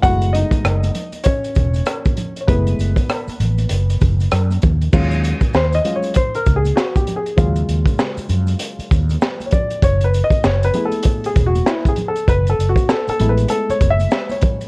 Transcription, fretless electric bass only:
X:1
M:4/4
L:1/16
Q:"Swing 16ths" 1/4=98
K:Gblyd
V:1 name="Fretless electric bass" clef=bass
G,,,3 z G,,,2 z4 _F,,,2 z4 | G,,,2 G,,, z3 =A,,,2 G,,,2 G,,,2 G,,2 E,,2 | E,,3 z E,,2 z4 D,,2 z4 | E,,2 E,, z3 G,,2 z2 E,,2 z4 |
G,,,3 z G,,,2 z4 _F,,,2 z4 | G,,,2 G,,, z3 =A,,,2 z2 G,,,2 z4 |]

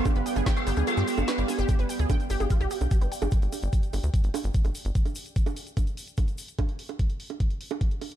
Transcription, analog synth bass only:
X:1
M:4/4
L:1/16
Q:1/4=147
K:none
V:1 name="Analog synth bass" clef=bass
z G,,, z G,,, z2 G,,, D,, z G,, z G,,, z G,,, z G,,, | z G,,, z D,, z2 G,,, G,,, z B,,, z B,,, z G,,, z G,,, | z G,,, z G,,, z2 G,,, D,, z G,,, z G,,, z G,,, z G,,, | z16 |
z16 |]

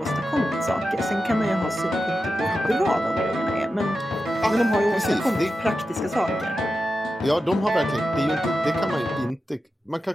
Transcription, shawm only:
X:1
M:6/8
L:1/16
Q:3/8=129
K:Amix
V:1 name="Shawm"
d2 c4 e4 g2 | f4 e2 e4 e2 | f4 g2 a2 g2 f2 | e6 e4- e/2 z3/2 |
d2 c4 e4 g2 | a4 f2 e6 | d2 z4 e4 g2 | a8 z4 |
z2 a2 d2 e4 f/2 g/2 f | e4 e2 c4- c/2 z3/2 |]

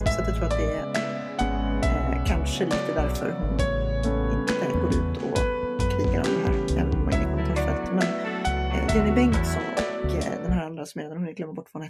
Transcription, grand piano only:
X:1
M:4/4
L:1/16
Q:"Swing 16ths" 1/4=68
K:Amix
V:1 name="Grand piano"
e2 d2 e2 f2 e4 d4 | c4 B4 B2 B2 G3 z | e2 d2 e2 f2 e4 d4 |]
V:2 name="Grand piano"
z6 [^G,B,C]6 z4 | z2 [A,B,C]8- [A,B,C]2 [G,B,C]2 z2 | [F,Ec]16 |]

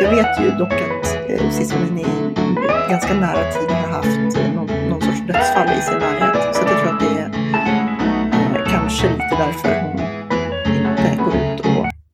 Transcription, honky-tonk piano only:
X:1
M:4/4
L:1/8
Q:"Swing" 1/4=181
K:Emix
V:1 name="Honky-tonk piano"
z8 | z8 | z8 | z8 |
z6 z [G,A,CEG]- | [G,A,CEG]2 z3 [G,A,CEG]3 | [A,B,^DFA] z [A,B,DFA]3 z3 | z8 |
z [A,CFGA] z [A,CFGB] z4 |]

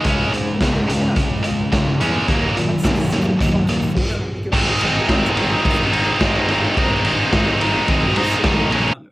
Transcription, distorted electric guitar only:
X:1
M:4/4
L:1/8
Q:1/4=107
K:Abmix
V:1 name="Distorted electric guitar" clef=bass
[D,A,D] [D,A,] [D,A,] [D,A,] [D,A,] [D,A,] [D,A,] [D,A,D] | [E,G,B,] [E,G,] [E,G,] [E,G,] [E,G,] [E,G,] z2 | [A,,E,A,CE] [A,,E,A,CE] [A,,E,A,CE] [A,,E,A,CE] [A,,E,A,CE] [A,,E,A,CE] [A,,E,A,CE] [A,,E,A,CE] | [A,,E,A,CE] [A,,E,A,CE] [A,,E,A,CE] [A,,E,A,CE] [A,,E,A,CE] [A,,E,A,CE] [A,,E,A,CE] [B,,G,B,D] |]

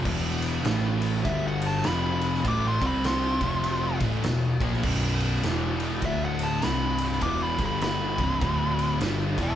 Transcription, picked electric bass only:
X:1
M:4/4
L:1/8
Q:"Swing" 1/4=100
K:Em
V:1 name="Picked electric bass" clef=bass
E,,,2 A,,,2 G,,,2 =F,,,2 | A,,, C,,2 =F,,,2 A,,, E,,, ^A,,, | B,,,,2 E,,,2 D,,,2 C,,,2 | E,,, G,,,2 C,,, D,,,2 G,,, E,,, |]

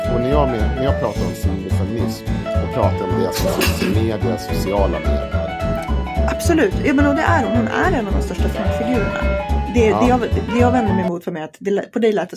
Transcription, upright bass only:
X:1
M:4/4
L:1/8
Q:"Swing" 1/4=216
K:A
V:1 name="Upright bass" clef=bass
E,,, z B,,, z C,, z E,, z | A,,, z E,, z F,, z A,, z | A,,, z E,, z F,, z A,, z | A,,, z E,, z F,, z A,, z |
E,,, z B,,, z C,, z E,, z | E,,, z B,,, z C,, z E,, z | A,,, z E,, z F,, z A,, z | E,,, z B,,, z C,, z E,, z |
E,,, z B,,, z C,, z E,, z | A,,, z E,, z F,, z A,, z |]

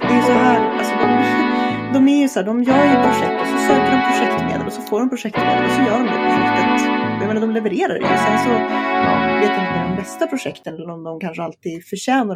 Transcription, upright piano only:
X:1
M:4/4
L:1/16
Q:"Swing 16ths" 1/4=90
K:Bdor
V:1 name="Upright piano"
z [B,B] [A,A]2 z2 [G,G] z8 z | z [B,B] [A,A]2 z2 [G,G] z8 z | z16 | z16 |]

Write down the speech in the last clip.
Det är ju så här, alltså de, de är ju så här, de gör ju projekt och så söker de projektmedel och så får de projektmedel och så gör de det projektet. Jag menar, de levererar ju. Sen så ja. vet jag inte om det är de bästa projekten eller om de kanske alltid förtjänar